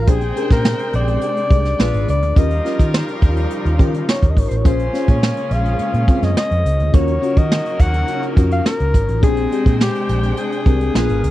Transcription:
Already playing: alto saxophone A#4
0.07 fingered electric bass A#1, string section C3 G#3 D4 G5, horn section C4 G#4 C5, fm electric piano D4 G4 G#4 C5, alto saxophone G#4, kick, closed hi-hat
0.21 closed hi-hat
0.36 fm electric piano C#4 G4 G#4 A#4, closed hi-hat
0.42 fm electric piano D4
0.50 fingered electric bass A#2, alto saxophone A#4, kick, snare, closed hi-hat
0.65 snare
0.79 closed hi-hat
0.93 fingered electric bass A#1, alto saxophone D5, closed hi-hat
1.07 closed hi-hat
1.21 closed hi-hat
1.37 closed hi-hat
1.50 fingered electric bass C2, fm electric piano D4 G4 G#4 D5, kick, closed hi-hat
1.65 snare, closed hi-hat
1.78 fingered electric bass A#1, string section A#2 B3, fm electric piano D4 F4 G#4 B4, horn section F4 G#4 B4, snare
1.94 fingered electric bass G#1, closed hi-hat
2.08 fingered electric bass C#2, alto saxophone D5, closed hi-hat
2.22 fingered electric bass D2, closed hi-hat
2.36 fingered electric bass D#2, string section C#3 F3 G3 D#4, fm electric piano C#4 F4 G4 A#4, horn section F4 G4 A#4, alto saxophone D#5, kick, closed hi-hat
2.50 closed hi-hat
2.64 fm electric piano C#4 F4 G4 A#4, snare, closed hi-hat
2.79 fingered electric bass D#3, kick, closed hi-hat
2.94 snare
3.08 closed hi-hat
3.22 fingered electric bass D#2, kick, closed hi-hat
3.37 closed hi-hat
3.51 closed hi-hat
3.65 fingered electric bass D#2, closed hi-hat
3.79 fingered electric bass D#3, fm electric piano C#4 F4 G4 A#4, kick, closed hi-hat
3.94 closed hi-hat
4.09 alto saxophone C#5, snare
4.23 fingered electric bass D#2, kick, closed hi-hat
4.30 alto saxophone D#5
4.37 fingered electric bass G#1, alto saxophone C#5, kick, open hi-hat
4.48 fingered electric bass A1, alto saxophone C5, closed hi-hat
4.57 alto saxophone C#5
4.64 fingered electric bass A#1, string section C#3 G#3 A#3 C#4, fm electric piano C#4 F4 G#4 C5, horn section C#4 F4 G#4, alto saxophone C5, kick, closed hi-hat
4.79 closed hi-hat
4.93 fm electric piano C#4 F4 G#4 C#5, snare, closed hi-hat
5.08 fingered electric bass A#2, alto saxophone C#5, kick, closed hi-hat
5.23 snare
5.37 closed hi-hat
5.51 fingered electric bass A#1, alto saxophone F5, closed hi-hat
5.65 closed hi-hat
5.79 muted fingered electric bass stroke, closed hi-hat
5.94 fingered electric bass A#2, closed hi-hat
6.07 fm electric piano C4 F4 G#4 C5, kick, closed hi-hat
6.14 fm electric piano C#4
6.22 fingered electric bass F#2, alto saxophone D#5, snare, closed hi-hat
6.37 alto saxophone D#5, snare
6.51 fingered electric bass F2, closed hi-hat
6.65 fingered electric bass C#2, closed hi-hat
6.80 fingered electric bass D2, closed hi-hat
6.93 fingered electric bass D#2, string section C#3 F#3 C#4 D#4, horn section A#3 F#4 A#4, fm electric piano C#4 F4 F#4 A#4, alto saxophone C#5, kick, closed hi-hat
7.08 closed hi-hat
7.22 fm electric piano C#4 F4 F#4 C#5, closed hi-hat
7.37 fingered electric bass D#3, alto saxophone D#5, kick, closed hi-hat
7.52 snare
7.65 closed hi-hat
7.80 fingered electric bass D#2, alto saxophone F#5, kick, closed hi-hat
7.94 closed hi-hat
8.08 closed hi-hat
8.23 closed hi-hat
8.36 fingered electric bass F2, fm electric piano C#4 F4 F#4 A#4, kick, closed hi-hat
8.51 alto saxophone F5, closed hi-hat
8.66 alto saxophone A#4, snare
8.80 fingered electric bass C#2, closed hi-hat
8.94 fingered electric bass G#1, kick, closed hi-hat
9.08 fingered electric bass A1, closed hi-hat
9.22 fingered electric bass A#1, string section C3 G#3 D4 G5, horn section G#3 C4 C5, fm electric piano C4 D4 G4 G#4, alto saxophone G#4, kick, closed hi-hat
9.37 closed hi-hat
9.51 fm electric piano G#3 C4 D4 G4, closed hi-hat
9.66 fingered electric bass A#2, kick, closed hi-hat
9.81 alto saxophone G4, snare
9.95 closed hi-hat
10.09 fingered electric bass A#1, closed hi-hat
10.23 closed hi-hat
10.37 alto saxophone G#4, closed hi-hat
10.52 closed hi-hat
10.66 fingered electric bass C2, fm electric piano C4 D4 G4 A#4, kick, closed hi-hat
10.81 closed hi-hat
10.94 fingered electric bass A#1, string section B2 A#4, fm electric piano B3 D4 F4 G#4, horn section F4 G#4 B4, snare
11.09 fingered electric bass G#1, closed hi-hat
11.23 fingered electric bass C#2, closed hi-hat

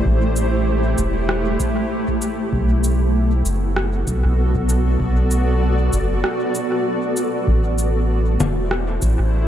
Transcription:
Already playing: ambient pad A3 E4 G4 C5
0.05 sub bass A1, kick
0.36 shaker
0.98 sub bass E1, kick, shaker
1.29 cross-stick
1.60 kick, shaker
2.08 kick
2.22 shaker
2.53 sub bass B1, ambient pad B3, kick
2.66 ambient pad A4
2.80 ambient pad F#4
2.84 shaker
3.45 sub bass F#1, shaker
3.76 ambient pad D5, cross-stick
4.07 sub bass B1, kick, shaker
4.25 sub bass B1
4.56 kick
4.69 shaker
5.00 sub bass B1, kick
5.31 shaker
5.93 sub bass F#1, kick, shaker
6.24 cross-stick
6.55 shaker
7.17 shaker
7.47 sub bass A1, ambient pad A3, kick
7.75 ambient pad E4 C5, shaker
8.28 ambient pad G4
8.40 sub bass E1, low conga, shaker
8.71 cross-stick
9.02 sub bass A1, kick, shaker
9.19 sub bass A1

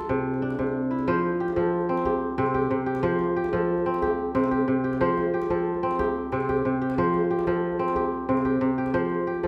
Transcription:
Already playing: kora F3 D4 F4 A4
0.01 djembe slap, djembe tone
0.09 kora C3, djembe bass
0.34 djembe tone
0.42 kora D4, djembe slap
0.50 djembe slap
0.59 kora C3, djembe bass
0.67 djembe tone
0.83 djembe slap
0.91 kora E4
0.99 djembe slap, djembe tone
1.07 kora F3 C5, djembe bass
1.40 kora G4
1.48 djembe slap, djembe tone
1.56 kora F3 A4, djembe bass
1.81 djembe slap, djembe tone
1.89 kora C4
1.97 djembe slap
2.05 kora G4, djembe tone, djembe bass
2.13 djembe slap
2.38 kora C3 C4, djembe tone
2.46 djembe slap
2.54 kora G4, djembe bass
2.62 djembe tone
2.71 kora C3, djembe slap
2.86 kora G4
2.95 djembe slap, djembe tone
3.03 kora F3 C5, djembe bass
3.19 djembe tone
3.36 kora G4
3.44 djembe slap, djembe tone
3.53 kora F3 A4, djembe bass
3.78 djembe slap, djembe tone
3.86 kora C4
3.94 djembe slap
4.02 kora G4, djembe tone, djembe bass
4.11 djembe slap
4.35 kora C3 C4, djembe tone
4.44 djembe slap
4.51 kora G4, djembe bass
4.60 djembe tone
4.68 kora C3, djembe slap
4.84 kora G4
4.93 djembe slap, djembe tone
5.01 kora F3 C5, djembe bass
5.17 djembe tone
5.34 kora G4
5.42 djembe slap, djembe tone
5.50 kora F3 A4, djembe bass
5.74 djembe slap, djembe tone
5.83 kora C4
5.91 djembe slap
5.99 kora G4, djembe tone, djembe bass
6.07 djembe slap
6.32 kora C3 C4, djembe tone
6.40 djembe slap
6.49 kora G4, djembe bass
6.57 djembe tone
6.65 kora C3, djembe slap
6.82 kora G4
6.90 djembe slap, djembe tone
6.98 kora F3 C5, djembe bass
7.14 djembe tone
7.31 kora G4
7.39 djembe slap, djembe tone
7.47 kora F3 A4, djembe slap, djembe bass
7.72 djembe tone
7.79 kora C4
7.88 djembe slap
7.96 kora G4, djembe tone, djembe bass
8.04 djembe slap
8.29 kora C3 C4, djembe slap, djembe tone
8.37 djembe slap
8.45 kora G4, djembe bass
8.61 kora C3, djembe slap
8.78 kora G4
8.86 djembe slap, djembe tone
8.94 kora F3 C5, djembe bass
9.10 djembe tone
9.27 kora G4
9.35 djembe tone
9.43 kora F3 A4, djembe bass

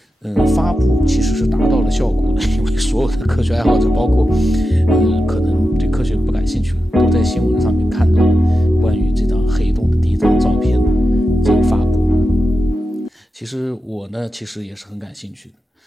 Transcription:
0.36 analog synth bass E1, fm electric piano A3 C#4 D#4 F#4
0.78 analog synth bass B1
1.00 analog synth bass E1
1.41 analog synth bass E1
1.59 fm electric piano A3 C#4 D#4 F#4
2.43 analog synth bass E1
3.25 analog synth bass E1
3.64 analog synth bass E1, fm electric piano A3 C#4 D#4 F#4
4.07 analog synth bass B1
4.29 analog synth bass E1
4.70 analog synth bass E1
4.88 fm electric piano A3 C#4 D#4 F#4
5.72 analog synth bass E1
6.54 analog synth bass E1
6.93 analog synth bass E1, fm electric piano G#3 B3 D#4 F#4
7.36 analog synth bass B1
7.58 analog synth bass E1
7.99 analog synth bass E1
8.17 fm electric piano G#3 B3 D#4 F#4
9.00 analog synth bass E1
9.83 analog synth bass E1
10.22 analog synth bass E1, fm electric piano G#3 B3 D#4 F#4
10.65 analog synth bass B1
10.86 analog synth bass E1
11.28 analog synth bass E1
11.46 fm electric piano G#3 B3 D#4 F#4
12.29 analog synth bass E1

